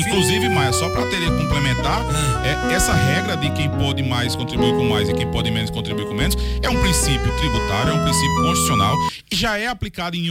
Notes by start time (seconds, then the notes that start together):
Already playing: F#2 B3 G5
0.12 F#2 F#4
0.17 A5
0.43 D#3 G5
0.71 D5
0.96 B3 B4
1.26 B1 B2 B3 D5
1.53 B4
1.78 D#4 A#4
2.09 D#3 A4
2.37 F#4
2.63 B3
2.91 F#2
3.43 F#2 D#4
3.73 C#3
4.25 D#3
4.56 E2 E3 G#3 B3 G#4
5.09 B3
5.39 E3
5.90 G#3
6.18 B1 B2
6.71 B1 B3 B4
7.02 E3 G4
7.30 B4
7.54 G#3
7.84 E2 G#3 E5
8.11 B5
8.37 B3 D6
8.66 E3
8.94 B5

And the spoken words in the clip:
Inclusive, Maia, só para ter complementar, ah. é, essa regra de quem pode mais contribuir com mais e quem pode menos contribuir com menos é um princípio tributário, é um princípio constitucional e já é aplicado em